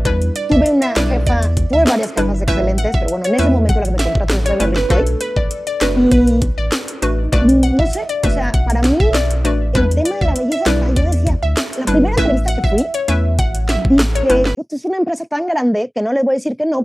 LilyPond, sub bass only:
\new Staff \with { instrumentName = "Sub bass" } { \clef bass \time 4/4 \key b \minor \tempo 4 = 99 e,8 r16 d,16 r8 b,,8 e,8. d,16 r8 g,,8 | a,,8. a,,16 r8 e,8 a,,8. a,,8. g,,8 | b,,8 r16 a,,16 r8 fis,,8 b,,8. a,,16 r8 a,,8 | b,,8. a,,16 r8 fis,,8 b,,8. b,,8. a,,8 |
e,8 r16 d,16 r8 b,,8 e,8. d,16 r8 g,,8 | a,,8. a,,16 r8 e,8 a,,8. a,,8. g,,8 | }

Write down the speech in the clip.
Tuve una jefa, tuve varias jefas excelentes, pero bueno, en ese momento la que me contrata es Rebe Ricoy. Y no sé, o sea, para mí el tema de la belleza hasta yo decía, la primera entrevista que fui, dije, pues es una empresa tan grande que no les voy a decir que no,